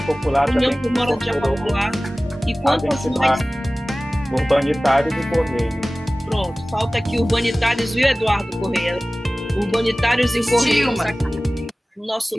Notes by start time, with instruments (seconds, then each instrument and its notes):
Already playing: tine electric piano G3 A#3 D4 F4
0.00 picked electric bass G1, clean electric guitar D4
0.10 closed hi-hat
0.23 picked electric bass G1, kick, closed hi-hat
0.35 closed hi-hat
0.47 picked electric bass G1, clean electric guitar C4, kick, closed hi-hat
0.59 closed hi-hat
0.71 picked electric bass G1, closed hi-hat
0.84 closed hi-hat
0.95 picked electric bass G1, clean electric guitar A#3, snare, closed hi-hat
1.08 closed hi-hat
1.20 picked electric bass G1, tine electric piano G3 A#3 D4 F4, clean electric guitar A#3, closed hi-hat
1.33 closed hi-hat
1.44 picked electric bass G1, tine electric piano G3 A#3 D4 F4, kick, closed hi-hat
1.57 closed hi-hat
1.69 picked electric bass G1, kick, closed hi-hat
1.81 closed hi-hat
1.93 picked electric bass G1, snare, closed hi-hat, tambourine
2.06 closed hi-hat
2.18 picked electric bass G1, tine electric piano D#5, kick, closed hi-hat
2.26 tine electric piano D5
2.30 closed hi-hat
2.42 picked electric bass G1, tine electric piano F5, kick, closed hi-hat
2.55 closed hi-hat
2.67 picked electric bass G1, closed hi-hat
2.75 tine electric piano G5
2.79 closed hi-hat
2.91 picked electric bass G1, tine electric piano A#5, snare, closed hi-hat, tambourine
3.03 closed hi-hat
3.15 picked electric bass G1, tine electric piano G3 A#3 D4 F4, closed hi-hat
3.23 tine electric piano C6
3.28 closed hi-hat
3.39 picked electric bass C2, tine electric piano G3 A#3 C4 D4, clean electric guitar A#3, kick, closed hi-hat
3.46 tine electric piano D#3
3.52 closed hi-hat
3.64 picked electric bass C2, kick, closed hi-hat
3.77 closed hi-hat
3.89 picked electric bass C2, clean electric guitar D4, snare, closed hi-hat, tambourine
4.01 closed hi-hat
4.13 picked electric bass C2, kick, closed hi-hat
4.25 closed hi-hat
4.37 picked electric bass C2, clean electric guitar C4, kick, closed hi-hat
4.50 closed hi-hat
4.62 picked electric bass C2, closed hi-hat
4.74 closed hi-hat
4.86 picked electric bass C2, clean electric guitar A#3, snare, closed hi-hat, tambourine
4.98 closed hi-hat
5.10 picked electric bass C2, tine electric piano G3 A#3 C4 D#4, clean electric guitar A3, closed hi-hat
5.22 closed hi-hat
5.34 picked electric bass F1, tine electric piano F3 A3 C4 D#4, kick, closed hi-hat
5.47 closed hi-hat
5.59 picked electric bass F1, kick, closed hi-hat
5.71 closed hi-hat
5.83 picked electric bass F1, snare, closed hi-hat, tambourine
5.95 closed hi-hat
6.07 picked electric bass F1, tine electric piano A5, kick, closed hi-hat
6.20 closed hi-hat
6.32 picked electric bass F1, tine electric piano G5, kick, closed hi-hat, high tom
6.44 closed hi-hat
6.56 picked electric bass F1, closed hi-hat, mid tom
6.69 closed hi-hat
6.81 picked electric bass F1, tine electric piano F5, closed hi-hat, mid tom
6.93 closed hi-hat, mid tom
7.05 picked electric bass F1, tine electric piano F3 A3 C4 D#4, floor tom, open hi-hat
7.18 closed hi-hat, floor tom
7.29 picked electric bass A#1, tine electric piano A#3 D4 F4 A4 A#4, kick, closed hi-hat, crash
7.42 closed hi-hat
7.54 picked electric bass A#1, kick, closed hi-hat
7.66 closed hi-hat
7.79 picked electric bass A#1, snare, closed hi-hat, tambourine
7.91 closed hi-hat
8.03 picked electric bass A#1, clean electric guitar A4, kick, closed hi-hat
8.15 closed hi-hat
8.27 picked electric bass A#1, kick, closed hi-hat
8.40 closed hi-hat
8.51 picked electric bass A#1, tine electric piano A#3 D4 F4 A#4 A5, closed hi-hat
8.64 closed hi-hat
8.76 picked electric bass A#1, clean electric guitar A#4, snare, closed hi-hat, tambourine
8.88 closed hi-hat
9.01 picked electric bass A#1, closed hi-hat
9.13 closed hi-hat
9.24 picked electric bass A#1, tine electric piano A#3 D4 F4 A4 A#4, clean electric guitar C5, kick, closed hi-hat
9.38 closed hi-hat
9.50 picked electric bass A#1, kick, closed hi-hat
9.62 closed hi-hat
9.74 picked electric bass A#1, clean electric guitar D5, snare, closed hi-hat, tambourine
9.86 closed hi-hat
9.98 picked electric bass A#1, clean electric guitar D5, kick, closed hi-hat
10.11 closed hi-hat
10.23 picked electric bass A#1, clean electric guitar D5, kick, closed hi-hat
10.35 closed hi-hat
10.46 picked electric bass A#1, tine electric piano A#3 D4 F4 A#4 A5, clean electric guitar A#4, closed hi-hat
10.59 closed hi-hat
10.71 picked electric bass A#1, snare, closed hi-hat, tambourine
10.83 closed hi-hat
10.96 picked electric bass A#1, closed hi-hat
11.08 closed hi-hat
11.20 picked electric bass D#2, tine electric piano A#3 D4 D#4 G4 A#4, kick, closed hi-hat
11.33 closed hi-hat
11.45 picked electric bass D#2, kick, closed hi-hat
11.57 closed hi-hat